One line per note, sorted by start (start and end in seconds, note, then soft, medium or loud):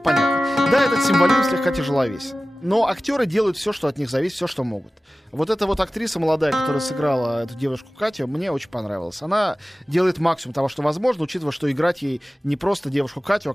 0.00 0.31 G4 medium
0.07 2.26 F4 medium
0.16 0.57 C#4 medium
0.57 0.66 C#4 medium
0.66 0.78 C#4 medium
0.78 0.85 C#4 medium
0.86 0.95 C#4 medium
0.96 1.04 C#4 medium
1.04 1.13 C#4 soft
1.14 1.35 C#4 medium
1.29 2.24 C4 medium
2.24 2.44 C#4 medium
2.44 2.76 C4 medium
2.76 2.96 C#4 medium
2.96 3.91 C4 medium
6.52 10.92 C4 medium